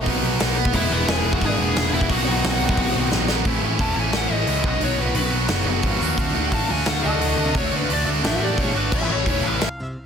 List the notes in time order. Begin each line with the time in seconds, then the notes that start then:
Already playing: B2 F#3 B3 D#4
0.06 B1, kick, open hi-hat
0.23 B1
0.39 B1 B2 F#3 B3 D#4, snare, open hi-hat
0.65 kick
0.73 E1 E3 G#3 B3 E4 E5, kick, open hi-hat
0.91 E1 B3 B4
1.08 E1 G#4 G#5, snare
1.24 E1
1.33 F#4 F#5, kick
1.41 G#1 G#4 G#5, kick, open hi-hat
1.58 E1
1.76 E1, snare, open hi-hat
1.93 E1 E3 G#3 B3 E4 E5
2.01 kick
2.09 B1 B2 D#3 F#3 B3 D#4 F#4 F#5, kick, open hi-hat
2.44 B1, snare, open hi-hat
2.62 B1
2.69 kick
2.77 B1, kick, open hi-hat
2.96 B1
3.12 A#1, snare
3.28 B2 D#3 F#3 B3 D#4, snare
3.45 A1 A2 E3 A3 C#4 E4, kick, open hi-hat
3.63 A1 A2 E3 A3 C#4 E4
3.79 E1 A2 E3 A3 C#4 E4 A5, kick, open hi-hat
3.97 A1 A2 E3 A3 C#4 E4 G#5
4.13 A1 A2 E3 A3 C#4 E4 F#5, snare, open hi-hat
4.30 A1 A2 E3 A3 C#4 E4 D#5
4.47 C#2 A2 E3 A3 C#4 E4, open hi-hat
4.64 B1 B2 D#3 F#3 B3 F#4, kick
4.80 B1 B2 D#3 F#3 B3 F#4 C#5, open hi-hat
4.97 B1 B2 D#3 F#3 B3 F#4 B4
5.15 B1 B2 D#3 F#3 B3 F#4 B4, open hi-hat
5.33 B1 B2 D#3 F#3 B3 F#4
5.48 F#1 B2 D#3 F#3 B3 F#4, snare, open hi-hat
5.66 F#1 B2 D#3 F#3 B3
5.70 F#4
5.83 G#2 B2 D#3 F#3 B3 F#4, kick, open hi-hat
6.01 D#2 B2 D#3 F#3 B3 F#4
6.17 D2 D3 A3 D4 F#4, kick, open hi-hat
6.35 D2 D3 A3 D4 F#4
6.52 A1 D3 A3 D4 F#4 A5, kick, open hi-hat
6.69 D2 D3 A3 D4 F#4 G#5
6.85 D2 D3 A3 D4 F#4 F#5, snare, open hi-hat
7.03 D2 D3 A3 D4 F#4 D#5
7.20 D2 D3 A3 D4 F#4, open hi-hat
7.37 D2 D3 A3 D4 F#4
7.53 D2 D3 A3 D4 F#4, kick, open hi-hat
7.57 C#5
7.71 D2 D3 A3 D4 F#4
7.77 B4
7.89 D2 D3 A3 D4 F#4, open hi-hat
7.93 D5
8.06 D2 D3 A3 D4 F#4
8.23 A1 D3 A3 D4 F#4 E5, snare, open hi-hat
8.40 A1 D3 A3 D4 F#4 D5
8.57 B2 D3 A3 D4 F#4 C#5, kick, open hi-hat
8.74 G#1 D3 A3 D4 F#4 B4
8.91 A1 A2 E3 A3 C#4 E4 E5, kick, crash
9.08 A1 A2 E3 A3 C#4 E4 C#5
9.26 E1 A2 E3 A3 C#4 E4 C#5, kick, open hi-hat
9.42 A1 A2 E3 A3 C#4 E4
9.47 B4
9.59 A1 A2 E3 A3 C#4 E4 E5, snare, open hi-hat